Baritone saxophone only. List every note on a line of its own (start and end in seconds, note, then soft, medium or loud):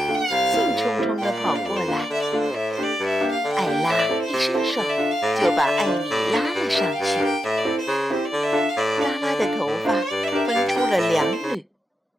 0.00 0.12 D2 medium
0.31 0.77 C2 medium
0.75 1.02 A2 loud
1.21 1.67 A#2 medium
1.65 1.92 F2 medium
2.10 2.56 D3 medium
2.55 2.81 A2 medium
3.00 3.26 G2 medium
3.44 3.71 D3 medium
3.89 4.15 A2 medium
4.33 4.60 C3 medium
4.78 5.05 D3 medium
5.22 5.49 A2 loud
5.66 5.92 D3 medium
6.10 6.37 A2 medium
6.55 6.81 G2 medium
7.00 7.26 G2 medium
7.44 7.71 A2 medium
7.87 8.14 C#3 loud
8.33 8.59 D3 loud
8.76 9.03 A2 loud
9.22 9.48 D3 medium
9.67 9.93 A2 medium
10.11 10.37 G2 medium
10.54 10.81 G2 medium
10.97 11.24 A2 loud
11.43 11.55 C#3 medium